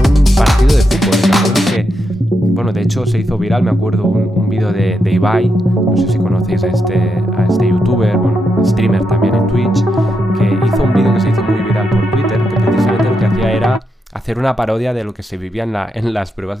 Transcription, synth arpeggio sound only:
X:1
M:4/4
L:1/16
Q:1/4=139
K:F#phr
V:1 name="Synth arpeggio sound" clef=bass
G, G, G, G, D G G, G, G, G, D G, G, G, D ^E, | F, F, F, F, C F F, F, F, F, F, C F F, F, F, | F, F, C F F, F, F, F, F, C F F, F, F, F, F, | C F F, F, F, F, F, C F F, F, F, F, F, C F |
F, F, F, F, F, C F F, F, F, F, F, C F F, F, | G, G, G, D G E G, G, G, G, D G E G, G, G, | G, D G E G, G, G, G, D G E G, G, G, G, D | G E G, G, G, G, D G E G, G, G, G, D G E |]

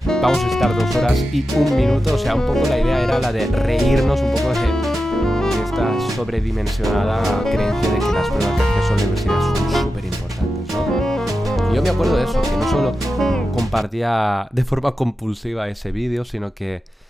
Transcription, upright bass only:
X:1
M:4/4
L:1/8
Q:"Swing" 1/4=209
K:Db
V:1 name="Upright bass" clef=bass
E,,4 A,,,2 C,,2 | D,,3 z A,,,2- (3A,,, E,, A,, | D,,3 _C,, A,,,3 A,,, | G,,,4 D,,3 z |
=D,,4 =G,,,4 | =A,,,3 z =E,,,4 | G,,,3 z _C,,4 | D,,4 A,,,4 |
F,,,4 B,,,4 | E,,2- (3E,, G,, =D,, B,,,2 A,,,2 | G,,,4 =D,,4 | _C,,4 G,,,4 |]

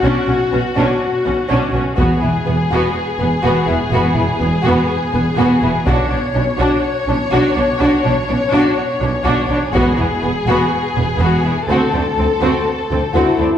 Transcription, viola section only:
X:1
M:4/4
L:1/8
Q:1/4=124
K:Bdor
V:1 name="Viola section"
C C C C z C C C | B, B, B, B, z B, B, B, | B, B, B, B, z B, B, B, | D D D D z D D D |
D D D D z D D D | B, B, B, B, z B, B, B, | =C C C C z C C C |]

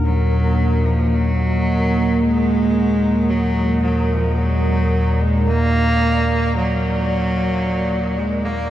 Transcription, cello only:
X:1
M:4/4
L:1/16
Q:1/4=55
K:Ebm
V:1 name="Cello" clef=bass
G,3 F, G,4 A,4 G,2 G, F, | G,3 A, B,4 G,6 A, B, |]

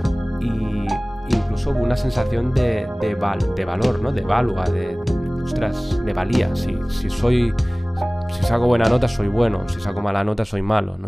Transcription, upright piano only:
X:1
M:12/8
L:1/8
Q:3/8=48
K:Fm
V:1 name="Upright piano"
z2 [ga] f e c e c B A B A | F E F z4 [ega] [cf] [=ef]2 z |]
V:2 name="Upright piano" clef=bass
[F,A,C]3 z8 z | [F,A,C] z2 [F,A,C] z8 |]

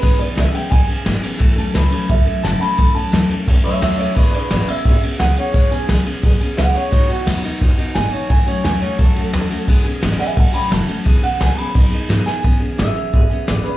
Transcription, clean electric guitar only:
X:1
M:4/4
L:1/8
Q:1/4=174
K:E
V:1 name="Clean electric guitar"
B =d e =g ^g z3 | z A B2 e2 a b- | b a2 z2 [ce] [ce] [ce] | [B=d] [Bd] [Bd] e2 z f c |
c G z4 f c | c F z4 g c | g c g c A4 | z3 [eg] [fa] [=gb] a2 |
z f g b4 g | z2 e4 =d B |]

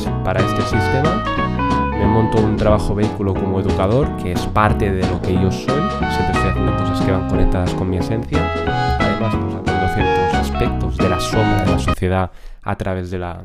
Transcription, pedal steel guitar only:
X:1
M:4/4
L:1/8
Q:"Swing" 1/4=181
K:Bmix
V:1 name="Pedal steel guitar"
z2 d2 f2 d c | c B2 A4 z | z8 | z8 |
z2 d2 f2 d d- | d6- d z | z2 e2 f2 e d | z2 f2 g2 f e |
z2 d2 f2 d d |]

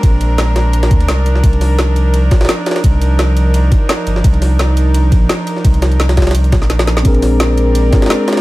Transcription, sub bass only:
X:1
M:4/4
L:1/8
Q:"Swing 16ths" 1/4=171
K:Cm
V:1 name="Sub bass" clef=bass
B,,,4- B,,, D,, C,,2 | C,,4- C,, B,,, z2 | C,,4- C,, z2 G,,, | C,,4- C,, B,,, z2 |
C,,4- C,, B,,,3 | B,,,4- B,,, A,,, z2 |]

